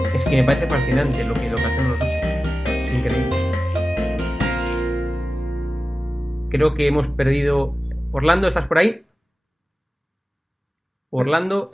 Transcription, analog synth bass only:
Already playing: F2
0.26 C2
0.48 A#1
1.57 D#2
2.23 C2
3.31 F2
3.97 A#1
4.40 A#1

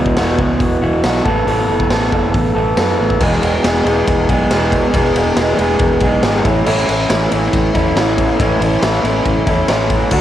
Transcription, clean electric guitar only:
Already playing: E2 B2 E3 B3 E4 F#4
0.16 E2 B2 E3 B3 E4 F#4
0.38 E3 B3 E4 F#4
0.82 E3 B3 E4 F#4
1.04 E3 B3 E4 F#4
1.25 A2 E3 A3 B3 A4
1.46 A2 E3 A3 B3 A4
1.68 A3 B3 A4
1.90 A2 E3 A3 B3 A4
2.12 A3 B3 A4
2.55 A3 B3 A4
2.77 E3 A3 B3 A4
3.20 E2 B2 E3 G#3 B3 G#4
3.42 E3 G#3 B3 G#4
3.63 E3 G#3 B3 G#4
3.85 E3 G#3 B3 G#4
4.29 E3 G#3 B3 G#4
4.51 E2 B2 E3 G#3 B3 G#4
4.94 E2 B2 E3 G#3 B3 G#4
5.16 E3 G#3 B3 G#4
5.37 E3 G#3 B3 G#4
5.59 E3 G#3 B3 G#4
6.02 E3 G#3 B3 G#4
6.23 E2 B2 E3 G#3 B3 G#4
6.45 A2 E3 A3 C#4 E4
6.65 A2 E3 A3 C#4 E4
6.87 A3 C#4 E4
7.09 E3 A3 C#4 E4
7.31 A3 C#4 E4
7.74 A3 C#4 E4
7.97 A2 E3 A3 C#4 E4
8.40 A2 E3 A3 C#4 E4
8.61 A3 C#4 E4
8.82 E3 A3 C#4 E4
9.05 A3 C#4 E4
9.47 A3 C#4 E4
9.69 A2 E3 A3 C#4 E4
10.11 D3 A3 D4 F#4

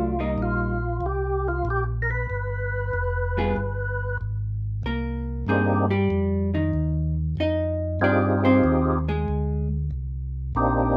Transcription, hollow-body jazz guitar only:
Already playing: F#3 A3 D4
0.19 G3 A#3 D#4
3.37 G3 B3 F4 G#4
4.86 A#3 A#4
5.49 A#3 G#4
5.91 G3 G4
6.55 D#3 D#4
7.40 D#4 D#5
8.04 D4 D5
8.45 C4 C5
9.08 G#3 G#4

